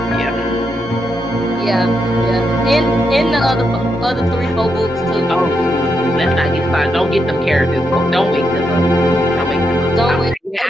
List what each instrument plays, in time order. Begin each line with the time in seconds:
Already playing: double bass section A#1, cello section A#2, viola section C#4 F4, glass harmonica F4 A#4 C#5, violin section A#4 F5 C#6 G6, felt piano D#6
0.11 cello section A#2, felt piano G#6
0.52 cello section A#3
0.92 double bass section A#1, cello section A#2, viola section F3 C#4, glass harmonica F4 A#4 C#5, violin section A#4 F5
1.34 cello section A#2
1.75 cello section A#3
2.17 cello section A#2
2.58 cello section A#2
2.99 cello section A#2
3.40 cello section A#2, felt piano F5 F6
3.81 cello section A#3
4.20 double bass section F1, cello section F2, viola section C4 F4, glass harmonica G4 A4 C5, violin section A4 G5
4.63 cello section F2
5.04 cello section F3
5.45 cello section F2
5.87 cello section F2
6.26 cello section F2, felt piano G5 G6
6.69 cello section F2
7.09 cello section F3
7.49 double bass section F1, cello section F2, viola section C4 F4, glass harmonica G4 A4 C5, violin section A4 G5
7.91 cello section F2, felt piano C5 C6
8.33 cello section F3
8.75 cello section F2
9.15 cello section F2
9.56 cello section F2
9.98 cello section F2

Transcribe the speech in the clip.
Yeah. There's been- yeah and and the other other three four books too Oh Jesus! Let's not get started. Don't get them characters. Don't wake them up. Don't wake them up. Don't I'm- wake-